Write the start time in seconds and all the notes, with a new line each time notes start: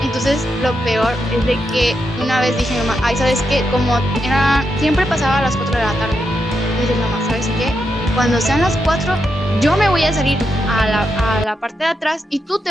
Already playing: A2 E3 A3 B4
0.22 A1 A2 E3 A3, open hi-hat
0.61 E2 E3 A3
0.66 B4
1.02 A1, snare, open hi-hat
1.40 E3 A3, kick
1.78 A1 A2 E3 A3, kick, open hi-hat
2.21 A2 D5
2.57 G1 G2 D3 G3, kick, crash
2.97 G1 D3 G3 B4, kick
3.35 G1 G2 D3 G3, crash
3.77 G1
4.15 G1 A4, snare, crash
4.55 G1 D3 G3 A4, kick
4.75 snare
4.93 B1 G2 D3 G3, kick, crash
5.33 D3 G3 C#5
5.72 A1 A2 E3 A3, kick, crash
6.11 A1 E3 A3 B4, kick
6.49 A1 A2 E3 A3, crash
7.29 A1 A4, snare, crash
7.67 A1 E3 A3 B4, kick
8.06 A1 A2 E3 A3, kick, crash
8.45 F#1 E3 A3 E5
8.85 G1 G2 D3 G3, kick, crash
9.23 G1 D3 G3 D5, kick
9.62 G1 G2 D3 G3, crash
10.02 G1 G5
10.40 G1, snare, crash
10.78 G1 G3 E5, kick
10.82 D3
11.01 snare
11.18 G1 G2 D3 G3, kick, crash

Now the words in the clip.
Entonces, lo peor es de que una vez dije a mi mamá, ay, ¿sabes qué? Como era, siempre pasaba a las 4 de la tarde. Entonces dije, mamá, ¿sabes qué? Cuando sean las 4, yo me voy a salir a la, a la parte de atrás y tú te